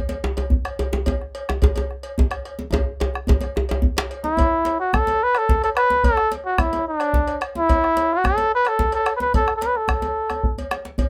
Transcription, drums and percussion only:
0.09 cowbell, djembe slap, djembe tone
0.24 bombo rim, djembe tone
0.37 cowbell, djembe tone
0.50 bombo low, djembe bass
0.65 bombo rim, cowbell
0.79 bombo rim, cowbell, djembe tone
0.93 djembe slap, djembe tone
1.06 bombo low, cowbell, djembe tone, djembe bass
1.21 bombo rim
1.35 cowbell
1.49 bombo rim, djembe slap, djembe tone
1.62 bombo low, cowbell, djembe slap, djembe tone, djembe bass
1.76 cowbell, djembe tone
1.78 djembe tone
1.91 bombo rim
2.03 cowbell
2.18 bombo low, djembe tone, djembe bass
2.31 bombo rim, cowbell
2.45 bombo rim, cowbell
2.59 djembe slap, djembe tone
2.73 bombo low, cowbell, djembe tone, djembe bass
3.00 bombo rim, cowbell, djembe tone
3.14 bombo rim, djembe slap
3.27 bombo low, cowbell, djembe tone, djembe bass
3.41 bombo rim, cowbell, djembe slap, djembe tone
3.55 bombo rim, djembe slap, djembe tone
3.69 cowbell, djembe tone
3.82 bombo low, djembe bass
3.97 bombo rim, cowbell, djembe slap
4.11 cowbell
4.24 djembe slap, djembe tone
4.37 bombo low, cowbell, djembe bass
4.65 cowbell, djembe slap
4.93 bombo rim, bombo low, cowbell, djembe bass
5.07 cowbell, djembe slap, djembe tone
5.35 bombo rim, cowbell
5.49 bombo low, djembe slap, djembe bass
5.63 bombo rim, cowbell
5.77 bombo rim, cowbell
5.90 djembe slap, djembe tone
6.04 bombo low, cowbell, djembe bass
6.17 bombo rim
6.32 cowbell, djembe slap
6.58 bombo rim, bombo low, cowbell, djembe bass
6.73 cowbell, djembe slap, djembe tone
7.00 bombo rim, cowbell
7.13 bombo low, djembe slap, djembe bass
7.28 bombo rim, cowbell
7.41 bombo rim, cowbell
7.55 djembe slap, djembe tone
7.69 bombo low, cowbell, djembe bass
7.84 bombo rim
7.97 cowbell, djembe slap
8.24 bombo rim, bombo low, cowbell, djembe bass
8.38 cowbell, djembe slap, djembe tone
8.65 bombo rim, cowbell
8.79 bombo low, djembe slap, djembe bass
8.92 bombo rim, cowbell
9.06 bombo rim, cowbell
9.20 djembe slap, djembe tone
9.34 bombo low, cowbell, djembe bass
9.48 bombo rim
9.61 cowbell, djembe slap
9.75 bombo rim, djembe slap
9.88 bombo rim, bombo low, cowbell, djembe slap, djembe bass
10.02 cowbell, djembe slap, djembe tone
10.30 bombo rim, cowbell, djembe bass
10.43 bombo low, djembe bass
10.58 cowbell, djembe bass
10.71 bombo rim, cowbell, djembe slap
10.85 bombo rim, djembe slap
10.98 bombo low, cowbell, djembe bass

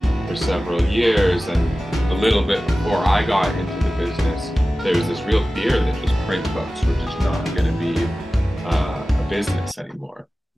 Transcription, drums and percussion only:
0.03 kick, snare, ride
0.27 ride
0.41 snare, ride
0.65 ride
0.79 kick, ride
1.03 ride
1.17 kick, snare, ride
1.41 snare, ride
1.55 kick, snare, ride
1.78 ride
1.92 snare, ride
2.16 ride
2.31 kick, snare, ride
2.54 snare, ride
2.68 kick, snare, ride
2.92 snare, ride
3.06 kick, ride
3.29 ride
3.43 snare, ride
3.67 ride
3.81 kick, snare, ride
4.05 snare, ride
4.19 kick, snare, ride
4.42 ride
4.56 kick, ride
4.80 ride
4.94 snare, ride
5.17 ride
5.32 kick, ride
5.55 snare, ride
5.69 kick, snare, ride
5.93 snare, ride
6.07 kick, ride
6.31 ride
6.45 snare, ride
6.68 ride
6.83 kick, snare, ride
7.06 ride
7.21 kick, snare
7.33 snare
7.46 snare
7.58 kick, snare, crash
7.82 ride
7.96 snare, ride
8.20 ride
8.34 kick, snare, ride
8.57 snare, ride
8.72 kick, snare, ride
8.95 ride
9.09 kick, ride
9.33 ride
9.47 snare, ride

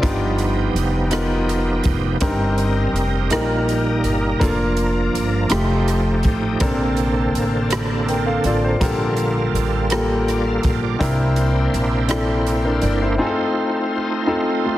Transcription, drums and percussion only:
0.03 kick, closed hi-hat
0.38 closed hi-hat
0.76 closed hi-hat
1.11 cross-stick, closed hi-hat
1.49 cross-stick, closed hi-hat
1.84 kick, closed hi-hat
2.21 kick, closed hi-hat
2.58 closed hi-hat
2.96 closed hi-hat
3.30 cross-stick, closed hi-hat
3.69 closed hi-hat
4.04 closed hi-hat
4.41 kick, closed hi-hat
4.77 closed hi-hat
5.15 closed hi-hat
5.50 cross-stick, closed hi-hat
5.88 cross-stick, closed hi-hat
6.23 kick, closed hi-hat
6.60 kick, closed hi-hat
6.97 closed hi-hat
7.35 closed hi-hat
7.70 cross-stick, closed hi-hat
8.08 closed hi-hat
8.44 closed hi-hat
8.81 kick, closed hi-hat
9.17 closed hi-hat
9.55 closed hi-hat
9.90 cross-stick, closed hi-hat
10.28 cross-stick, closed hi-hat
10.63 kick, closed hi-hat
11.01 kick, closed hi-hat
11.36 closed hi-hat
11.74 closed hi-hat
12.09 cross-stick, closed hi-hat
12.46 closed hi-hat
12.81 closed hi-hat

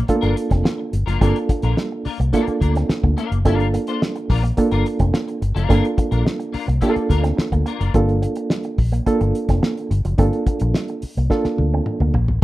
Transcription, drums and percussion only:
0.08 kick, closed hi-hat
0.23 closed hi-hat
0.37 closed hi-hat
0.51 kick, snare, closed hi-hat
0.65 snare
0.93 closed hi-hat
1.08 closed hi-hat
1.21 kick, closed hi-hat
1.36 closed hi-hat
1.49 kick, closed hi-hat
1.62 closed hi-hat
1.77 snare
2.05 open hi-hat
2.21 closed hi-hat
2.33 kick, closed hi-hat
2.47 closed hi-hat
2.61 kick, closed hi-hat
2.75 snare, closed hi-hat
2.89 snare
3.04 kick
3.18 closed hi-hat
3.32 closed hi-hat
3.45 kick, closed hi-hat
3.60 closed hi-hat
3.74 closed hi-hat
3.87 closed hi-hat
4.02 snare
4.15 closed hi-hat
4.30 kick, open hi-hat
4.45 closed hi-hat
4.57 kick, closed hi-hat
4.71 closed hi-hat
4.86 closed hi-hat
4.99 kick, closed hi-hat
5.14 snare
5.28 closed hi-hat
5.42 closed hi-hat
5.56 closed hi-hat
5.70 kick, closed hi-hat
5.85 closed hi-hat
5.98 kick, closed hi-hat
6.12 closed hi-hat
6.27 snare
6.40 closed hi-hat
6.54 open hi-hat
6.69 closed hi-hat
6.82 kick, closed hi-hat
6.96 closed hi-hat
7.10 kick, closed hi-hat
7.24 snare, closed hi-hat
7.38 snare
7.52 kick, closed hi-hat
7.66 closed hi-hat
7.81 closed hi-hat
7.94 kick, closed hi-hat
8.09 closed hi-hat
8.23 closed hi-hat
8.35 closed hi-hat
8.50 snare
8.64 closed hi-hat
8.78 kick, open hi-hat
8.94 closed hi-hat
9.06 kick, closed hi-hat
9.21 closed hi-hat
9.35 closed hi-hat
9.49 kick, snare, closed hi-hat
9.63 snare
9.77 closed hi-hat
9.91 closed hi-hat
10.05 closed hi-hat
10.18 kick, closed hi-hat
10.33 closed hi-hat
10.47 kick, closed hi-hat
10.60 closed hi-hat
10.74 snare
10.88 closed hi-hat
11.02 open hi-hat
11.17 closed hi-hat
11.30 kick, snare
11.44 snare
11.58 high tom
11.86 mid tom
12.00 mid tom
12.14 floor tom
12.28 floor tom

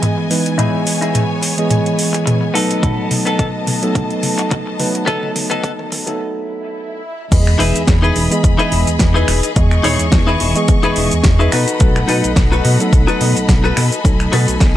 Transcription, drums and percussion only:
0.03 closed hi-hat, mid tom
0.31 open hi-hat
0.46 closed hi-hat
0.59 closed hi-hat, mid tom
0.87 open hi-hat
1.02 closed hi-hat
1.15 closed hi-hat, mid tom
1.43 open hi-hat
1.58 closed hi-hat
1.71 closed hi-hat, mid tom
1.86 closed hi-hat
1.99 open hi-hat
2.14 closed hi-hat
2.27 closed hi-hat, mid tom
2.55 open hi-hat
2.71 closed hi-hat
2.83 kick, closed hi-hat, mid tom
3.11 open hi-hat, mid tom
3.27 closed hi-hat
3.39 kick, closed hi-hat, mid tom
3.67 open hi-hat, mid tom
3.83 closed hi-hat
3.95 kick, closed hi-hat, mid tom
4.10 closed hi-hat
4.23 open hi-hat, mid tom
4.38 closed hi-hat
4.51 kick, closed hi-hat, mid tom
4.80 open hi-hat, mid tom
4.95 closed hi-hat
5.08 kick, closed hi-hat, mid tom
5.23 mid tom
5.36 open hi-hat, mid tom
5.51 closed hi-hat, mid tom
5.64 kick, closed hi-hat, mid tom
5.79 mid tom
5.92 open hi-hat, mid tom
6.07 closed hi-hat, mid tom
7.32 kick, closed hi-hat, crash, shaker
7.47 finger snap, shaker
7.60 open hi-hat
7.76 closed hi-hat, shaker
7.88 kick, snare, closed hi-hat, shaker
8.04 shaker
8.16 open hi-hat
8.32 closed hi-hat, shaker
8.44 kick, closed hi-hat, shaker
8.59 closed hi-hat, shaker
8.72 open hi-hat
8.87 closed hi-hat, shaker
8.99 kick, snare, closed hi-hat, shaker
9.16 shaker
9.28 finger snap, open hi-hat
9.43 closed hi-hat, shaker
9.56 kick, closed hi-hat, shaker
9.71 finger snap, shaker
9.84 open hi-hat
9.99 closed hi-hat, shaker
10.12 kick, snare, closed hi-hat, shaker
10.28 shaker
10.40 open hi-hat
10.55 closed hi-hat, shaker
10.68 kick, closed hi-hat, shaker
10.83 closed hi-hat, shaker
10.96 open hi-hat
11.11 closed hi-hat, shaker
11.24 kick, snare, closed hi-hat, shaker
11.40 shaker
11.52 finger snap, open hi-hat
11.68 closed hi-hat, shaker
11.80 kick, closed hi-hat, shaker
11.96 finger snap, shaker
12.09 open hi-hat
12.24 closed hi-hat, shaker
12.36 kick, snare, closed hi-hat, shaker
12.53 shaker
12.65 open hi-hat
12.80 closed hi-hat, shaker
12.93 kick, closed hi-hat, shaker
13.08 closed hi-hat, shaker
13.21 open hi-hat
13.37 closed hi-hat, shaker
13.49 kick, snare, closed hi-hat, shaker
13.65 shaker
13.77 finger snap, open hi-hat
13.92 closed hi-hat, shaker
14.05 kick, closed hi-hat, shaker
14.20 finger snap, shaker
14.33 open hi-hat
14.48 closed hi-hat, shaker
14.60 kick, snare, closed hi-hat, shaker

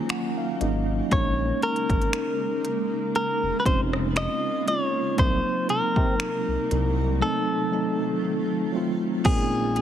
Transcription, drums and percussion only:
0.09 finger snap, closed hi-hat
0.61 closed hi-hat
1.11 kick, closed hi-hat
1.62 closed hi-hat
1.76 closed hi-hat
1.90 kick, closed hi-hat
2.02 closed hi-hat
2.13 finger snap, closed hi-hat
2.65 closed hi-hat
3.15 closed hi-hat
3.65 kick, closed hi-hat
3.93 cross-stick
4.16 finger snap, closed hi-hat
4.68 closed hi-hat
5.18 kick, closed hi-hat
5.69 closed hi-hat
5.96 kick
6.20 finger snap, closed hi-hat
6.71 closed hi-hat
9.25 kick, closed hi-hat, crash
9.76 closed hi-hat

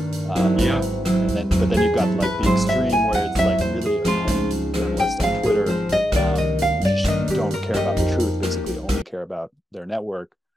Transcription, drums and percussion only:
0.12 closed hi-hat
0.35 kick, cross-stick, closed hi-hat
0.59 kick, closed hi-hat
0.82 closed hi-hat
1.05 cross-stick, closed hi-hat
1.28 kick, closed hi-hat
1.51 kick, cross-stick, closed hi-hat
1.74 closed hi-hat
1.97 closed hi-hat
2.20 kick, closed hi-hat
2.43 kick, cross-stick, closed hi-hat
2.66 closed hi-hat
2.89 closed hi-hat
3.12 kick, closed hi-hat
3.35 kick, cross-stick, closed hi-hat
3.58 closed hi-hat
3.81 closed hi-hat
4.05 kick, cross-stick, closed hi-hat
4.28 kick, closed hi-hat
4.50 closed hi-hat
4.74 cross-stick, closed hi-hat
4.97 kick, closed hi-hat
5.20 kick, cross-stick, closed hi-hat
5.43 closed hi-hat
5.66 closed hi-hat
5.89 kick, closed hi-hat
6.12 kick, cross-stick, closed hi-hat
6.35 closed hi-hat
6.58 closed hi-hat
6.81 kick, closed hi-hat
7.04 kick, cross-stick, closed hi-hat
7.28 closed hi-hat
7.51 closed hi-hat
7.74 kick, cross-stick, closed hi-hat
7.97 kick, closed hi-hat
8.20 closed hi-hat
8.43 cross-stick, closed hi-hat
8.66 kick, closed hi-hat
8.89 kick, cross-stick, closed hi-hat

